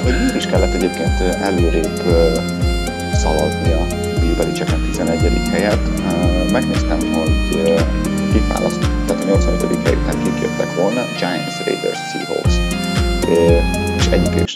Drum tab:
HH |x-xxx-xxx-xxx-xx|x-xxx-xxx-xxx-xx|x-xxx-xxx-xxx-xx|x-xxx-xxx-xxx-xx|
CP |----------------|----------------|----x-------x---|----x-------x---|
BD |o---o---o---o---|o---o---o---o---|o---o---o---o---|o---o---o---o---|

HH |x-xxx-xxx-xxx-xx|----------------|x-xxx-xxx-xxx-xx|
CP |----x-------x---|----------------|----x-------x---|
BD |o---o---o---o---|----------------|o---o---o---o---|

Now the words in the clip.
hogy miért is kellett egyébként előrébb szaladnia Bill Belichicknek 11. helyet, megnéztem, hogy, hogy kik választ, tehát a 85. hely után kik jöttek volna, Giants, Raiders, Seahawks és egyikük,